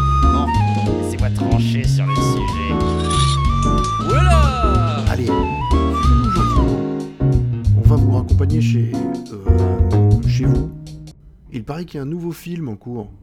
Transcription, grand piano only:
0.22 0.41 C#3 medium
0.22 0.41 F#3 medium
0.22 0.42 B3 medium
0.22 0.42 F4 medium
0.86 1.06 F3 medium
0.86 1.06 A#3 medium
0.86 1.06 D#4 medium
0.86 1.06 G#4 medium
1.40 1.51 C#3 medium
1.40 1.51 F#3 medium
1.40 1.51 B3 medium
1.40 1.51 F4 medium
2.17 2.35 D#3 medium
2.17 2.35 G#3 medium
2.17 2.35 C#4 medium
2.17 2.36 F#4 medium
2.69 3.11 E3 medium
2.69 3.11 A3 medium
2.69 3.11 D4 medium
2.69 3.12 F#4 medium
3.65 3.76 E3 medium
3.65 3.76 A3 medium
3.65 3.76 D4 medium
3.65 3.77 F#4 medium
4.62 4.73 F#3 medium
4.62 4.73 B3 medium
4.62 4.73 E4 medium
4.62 4.74 G#4 medium
5.27 5.38 G#3 medium
5.27 5.38 C#4 medium
5.27 5.38 F#4 medium
5.27 5.38 A4 medium
5.71 5.90 G3 medium
5.71 5.90 A#3 medium
5.71 5.91 C#4 medium
5.71 5.91 E4 medium
6.56 6.98 D#3 medium
6.56 6.98 G#3 medium
6.56 6.98 C#4 medium
6.56 6.98 F#4 medium
7.20 7.31 D#3 medium
7.20 7.31 G#3 soft
7.20 7.31 C#4 medium
7.20 7.31 F#4 medium
7.96 8.15 C#3 soft
7.96 8.15 F#3 soft
7.96 8.16 B3 soft
7.96 8.16 F4 medium
8.93 9.12 C#3 medium
8.93 9.12 F#3 medium
8.93 9.12 B3 medium
8.93 9.12 F4 medium
9.46 9.88 F#3 medium
9.46 9.88 B3 medium
9.46 9.88 F4 medium
9.46 9.88 A#4 medium
10.44 10.54 D#3 medium
10.44 10.54 G#3 medium
10.44 10.54 C#4 medium
10.44 10.54 F#4 medium

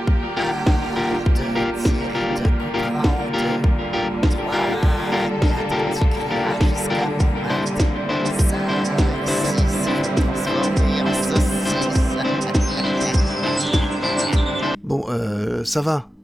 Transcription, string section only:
0.00 14.75 D3 medium
0.00 14.75 G3 medium
0.00 8.51 A#3 medium
0.00 7.20 F4 medium
0.00 4.13 G4 medium
3.93 8.43 A4 medium
7.20 14.75 G2 medium
7.41 14.75 C4 medium
8.14 12.87 E4 medium
8.67 14.75 G4 medium
12.71 14.75 D4 medium

